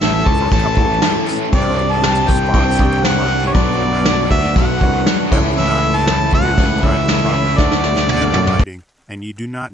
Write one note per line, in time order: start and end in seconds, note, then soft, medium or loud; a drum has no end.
0.00 0.22 A1 loud
0.00 0.26 A2 medium
0.00 0.26 E3 medium
0.00 0.26 A3 medium
0.00 0.25 C#4 medium
0.00 0.30 E4 medium
0.00 0.30 A4 medium
0.00 0.24 A4 medium
0.00 0.30 C#5 medium
0.00 0.28 E5 loud
0.00 0.30 G5 medium
0.00 snare loud
0.00 tambourine medium
0.00 crash medium
0.25 0.49 C#2 medium
0.25 0.51 A3 soft
0.25 0.51 C#4 medium
0.25 0.51 A4 medium
0.25 0.52 A5 medium
0.25 kick medium
0.51 0.75 A1 medium
0.51 0.76 A2 medium
0.51 0.77 E3 medium
0.51 0.77 A3 medium
0.51 0.77 C#4 loud
0.51 0.75 A4 medium
0.51 1.24 A5 medium
0.51 kick loud
0.51 crash medium
0.77 1.00 A1 medium
0.77 1.02 A3 soft
0.77 1.03 C#4 soft
0.77 1.36 E4 medium
0.77 1.02 A4 medium
0.77 1.36 A4 medium
0.77 1.36 C#5 medium
0.77 1.36 F#5 medium
0.77 kick loud
1.01 1.51 A2 medium
1.01 1.27 E3 medium
1.01 1.28 A3 medium
1.01 1.27 C#4 medium
1.01 1.26 A4 medium
1.01 snare loud
1.01 tambourine medium
1.01 crash medium
1.27 1.53 A3 medium
1.27 1.53 C#4 medium
1.27 1.52 A4 medium
1.52 2.24 C2 loud
1.52 1.78 C3 medium
1.52 1.78 G3 medium
1.52 1.78 C4 medium
1.52 2.32 D4 medium
1.52 1.78 D4 medium
1.52 2.32 G4 medium
1.52 1.76 G4 medium
1.52 2.32 C5 medium
1.52 2.32 D5 medium
1.52 1.93 D5 loud
1.52 kick loud
1.52 crash medium
1.77 2.02 C4 soft
1.77 2.02 D4 soft
1.77 2.03 G4 medium
1.92 2.30 A5 loud
2.02 2.28 G3 medium
2.02 2.28 C4 medium
2.02 2.28 D4 medium
2.02 2.26 G4 medium
2.02 snare loud
2.02 tambourine loud
2.02 crash medium
2.27 2.52 C2 medium
2.27 2.53 C4 medium
2.27 2.54 D4 soft
2.27 2.53 G4 medium
2.27 3.06 G5 loud
2.27 kick medium
2.54 2.77 C2 loud
2.54 2.79 C3 medium
2.54 2.79 G3 medium
2.54 2.79 C4 medium
2.54 2.79 D4 loud
2.54 2.77 G4 loud
2.54 kick loud
2.54 crash medium
2.78 3.51 C2 loud
2.78 3.03 C4 soft
2.78 3.38 D4 medium
2.78 3.04 D4 medium
2.78 3.04 G4 medium
2.78 3.38 G4 medium
2.78 3.39 C5 medium
2.78 3.38 D5 medium
2.78 kick loud
3.03 3.53 C3 medium
3.03 3.29 G3 medium
3.03 3.30 C4 medium
3.03 3.29 D4 medium
3.03 3.27 G4 medium
3.03 3.46 F#5 loud
3.03 snare loud
3.03 tambourine medium
3.03 crash medium
3.28 3.56 C4 soft
3.28 3.55 D4 soft
3.28 3.54 G4 medium
3.47 3.55 C#5 medium
3.54 4.26 B1 loud
3.54 3.80 B2 medium
3.54 3.80 F#3 medium
3.54 3.81 A3 medium
3.54 4.06 B3 medium
3.54 4.34 D4 medium
3.54 3.80 D4 medium
3.54 4.34 F#4 medium
3.54 3.79 F#4 medium
3.54 4.34 A4 medium
3.54 4.34 B4 medium
3.54 4.30 D5 medium
3.54 kick loud
3.54 crash medium
3.80 4.05 A3 soft
3.80 4.06 D4 soft
3.80 4.05 F#4 medium
4.05 4.30 F#3 medium
4.05 4.31 A3 medium
4.05 4.33 B3 medium
4.05 4.31 D4 medium
4.05 4.29 F#4 medium
4.05 snare loud
4.05 tambourine loud
4.05 crash medium
4.30 4.54 D2 loud
4.30 4.56 A3 soft
4.30 4.56 B3 medium
4.30 4.57 D4 soft
4.30 4.56 F#4 medium
4.30 4.54 E5 loud
4.30 kick medium
4.56 4.79 B1 loud
4.56 4.81 B2 medium
4.56 4.81 F#3 loud
4.56 4.82 A3 medium
4.56 5.06 B3 medium
4.56 4.82 D4 loud
4.56 4.79 F#4 loud
4.56 5.28 F#5 medium
4.56 kick loud
4.56 crash medium
4.80 5.04 C2 medium
4.80 5.06 A3 soft
4.80 5.32 D4 medium
4.80 5.07 D4 medium
4.80 5.06 F#4 medium
4.80 5.32 F#4 medium
4.80 5.31 A4 medium
4.80 5.32 B4 medium
4.80 kick medium
5.06 5.30 B2 medium
5.06 5.32 F#3 medium
5.06 5.32 A3 medium
5.06 5.30 B3 loud
5.06 5.33 D4 medium
5.06 5.31 F#4 medium
5.06 snare loud
5.06 tambourine loud
5.06 crash medium
5.31 6.28 C#2 loud
5.31 5.55 C#3 medium
5.31 5.56 E3 medium
5.31 5.56 A3 soft
5.31 6.13 C#4 medium
5.31 5.56 C#4 medium
5.31 5.57 E4 medium
5.31 6.13 E4 medium
5.31 6.13 A4 medium
5.31 6.13 C#5 loud
5.31 kick loud
5.31 crash loud
5.56 5.81 C#3 medium
5.56 5.82 E3 medium
5.56 5.82 A3 medium
5.56 5.81 C#4 medium
5.56 5.80 E4 loud
5.56 5.97 E5 loud
5.56 crash medium
5.81 6.07 A3 soft
5.81 6.07 C#4 soft
5.81 6.07 E4 medium
5.96 6.33 A5 loud
6.07 6.32 E3 medium
6.07 6.33 A3 medium
6.07 6.32 C#4 medium
6.07 6.31 E4 medium
6.07 snare loud
6.07 tambourine medium
6.07 crash medium
6.32 6.55 C#2 medium
6.32 6.57 A3 soft
6.32 6.58 C#4 soft
6.32 6.57 E4 medium
6.32 6.86 F#5 loud
6.32 kick medium
6.57 6.81 C#2 loud
6.57 6.83 C#3 medium
6.57 6.83 E3 medium
6.57 6.83 A3 loud
6.57 6.83 C#4 loud
6.57 6.82 E4 medium
6.57 kick loud
6.57 crash medium
6.83 7.55 C#2 medium
6.83 7.08 A3 soft
6.83 7.42 C#4 medium
6.83 7.09 C#4 medium
6.83 7.08 E4 medium
6.83 7.42 E4 medium
6.83 7.42 A4 medium
6.83 7.42 C#5 medium
6.83 7.60 E5 loud
6.83 kick medium
7.08 7.57 C#3 loud
7.08 7.33 E3 medium
7.08 7.34 A3 medium
7.08 7.34 C#4 medium
7.08 7.33 E4 medium
7.08 snare loud
7.08 tambourine medium
7.08 crash medium
7.34 7.58 A3 soft
7.34 7.59 C#4 medium
7.34 7.59 E4 medium
7.58 8.30 D2 loud
7.58 7.84 D3 medium
7.58 7.84 A3 medium
7.58 7.84 C#4 medium
7.58 8.38 D4 medium
7.58 8.09 D4 loud
7.58 8.38 F#4 medium
7.58 7.82 F#4 medium
7.58 8.38 A4 medium
7.58 8.64 D5 loud
7.58 8.38 C#6 medium
7.58 kick loud
7.58 snare medium
7.71 snare medium
7.83 8.08 A3 soft
7.83 8.09 C#4 soft
7.83 8.09 F#4 medium
7.83 snare medium
7.96 snare medium
8.08 8.34 D3 medium
8.08 8.35 A3 medium
8.08 8.34 C#4 medium
8.08 8.33 D4 medium
8.08 8.32 F#4 medium
8.08 high tom medium
8.08 tambourine medium
8.21 high tom medium
8.34 8.57 F#2 loud
8.34 8.59 A3 soft
8.34 8.60 C#4 medium
8.34 8.59 D4 medium
8.34 8.59 F#4 medium
8.34 high tom medium
8.47 mid tom medium
8.59 8.64 D2 medium
8.59 8.64 D3 loud
8.59 8.64 A3 loud
8.59 8.64 D4 medium
8.59 8.64 F#4 medium
8.59 kick loud
8.59 mid tom medium